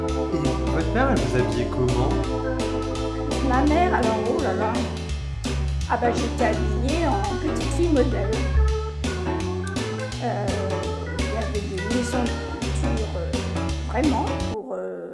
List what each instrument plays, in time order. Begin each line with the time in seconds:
Already playing: tonewheel organ C4 E4 A4
0.08 tonewheel organ D2, kick, ride
0.29 tonewheel organ D2 C4 E4 G4
0.44 tonewheel organ C2, kick, snare, hi-hat pedal, ride
0.67 hollow-body jazz guitar G#3 D4 E4, tonewheel organ G4, ride
0.78 tonewheel organ A#1 G#3 E4, kick, ride
1.16 tonewheel organ G#1 G#3 D4 F4, kick, snare, hi-hat pedal, ride
1.39 hollow-body jazz guitar G#3 D4 E4, ride
1.52 tonewheel organ F1, kick, ride
1.87 tonewheel organ A#1 D4 E4 G4, kick, snare, hi-hat pedal, ride
2.10 hollow-body jazz guitar G3 C4 E4, ride
2.23 tonewheel organ A1 C4 E4 A4, kick, ride
2.44 tonewheel organ C5
2.59 tonewheel organ G1 C4 E4 A4, kick, snare, hi-hat pedal, ride
2.82 ride
2.91 tonewheel organ A1 G#4 A4
2.95 tonewheel organ C4 E4, kick, ride
3.30 tonewheel organ C2 C4 E4 G4, kick, snare, hi-hat pedal, ride
3.53 hollow-body jazz guitar D3 A3 C4 F#4, ride
3.67 tonewheel organ D2 A3 C4, kick, ride
4.03 tonewheel organ G2, hollow-body jazz guitar D3 A3 C4 F#4, kick, snare, hi-hat pedal, ride
4.24 tonewheel organ G2, ride
4.38 tonewheel organ F#2, kick, ride
4.61 hollow-body jazz guitar D3 A3 C4 F#4
4.74 tonewheel organ E2, kick, snare, hi-hat pedal, ride
4.97 ride
5.09 tonewheel organ D2, kick, ride
5.21 tonewheel organ C#2
5.33 tonewheel organ A1
5.45 tonewheel organ C#2, kick, snare, hi-hat pedal, ride
5.68 ride
5.81 tonewheel organ E2, kick, ride
6.04 hollow-body jazz guitar D3 F#3 C#4 E4, tonewheel organ F#4
6.17 tonewheel organ D2 D4, kick, snare, hi-hat pedal, ride
6.39 hollow-body jazz guitar G3 B3 E4, tonewheel organ E4, snare, ride
6.53 tonewheel organ C#2 F#4, kick, ride
6.76 tonewheel organ B3
6.88 tonewheel organ B1 E4, kick, snare, hi-hat pedal, ride
7.11 tonewheel organ G4, ride
7.24 tonewheel organ F#1, kick, ride
7.30 tonewheel organ F#4
7.47 hollow-body jazz guitar F#3 A#3 E4 G4, tonewheel organ A#3
7.60 tonewheel organ A#1, kick, snare, hi-hat pedal, ride
7.65 tonewheel organ C#4
7.83 tonewheel organ E4, ride
7.96 tonewheel organ B1 D4, kick, ride
8.11 tonewheel organ F#4
8.24 tonewheel organ A4
8.32 tonewheel organ C#2 C#5, kick, snare, hi-hat pedal, ride
8.55 tonewheel organ A4, kick
8.68 tonewheel organ D2, kick, ride
9.03 tonewheel organ E2, kick, snare, hi-hat pedal, ride
9.08 tonewheel organ F#4
9.26 hollow-body jazz guitar F#3 C4 E4 A4
9.40 tonewheel organ F#2, kick, ride
9.64 tonewheel organ G4
9.76 tonewheel organ A2 A4, kick, snare, hi-hat pedal, ride
9.98 tonewheel organ C5, ride
10.12 tonewheel organ B2, kick, ride
10.48 tonewheel organ F#2 A4, kick, snare, hi-hat pedal, ride
10.70 hollow-body jazz guitar E3 G3 D4 F#4, ride
10.83 tonewheel organ E2, kick, ride
11.06 tonewheel organ B4
11.18 tonewheel organ D2 C#5, kick, snare, hi-hat pedal, ride
11.41 tonewheel organ D5, ride
11.54 tonewheel organ E2, kick, ride
11.77 tonewheel organ B4, ride
11.90 tonewheel organ G2, kick, snare, hi-hat pedal, ride
12.02 tonewheel organ E2
12.12 tonewheel organ D2, hollow-body jazz guitar D#3 G3 C#4 F4, ride
12.26 tonewheel organ D#2 A#4, kick, ride
12.48 tonewheel organ D#2
12.61 tonewheel organ C#2, kick, snare, hi-hat pedal, ride
12.83 hollow-body jazz guitar D#3 G3 C#4 F4, ride
12.97 tonewheel organ D#2, kick, ride
13.33 tonewheel organ F2, kick, snare, hi-hat pedal, ride
13.55 hollow-body jazz guitar D3 F#3 C#4 E4, ride
13.69 tonewheel organ D2, kick, ride
14.04 tonewheel organ E2, kick, snare, hi-hat pedal, ride
14.27 hollow-body jazz guitar D3 F#3 C#4 E4, ride
14.40 tonewheel organ F#2, kick, ride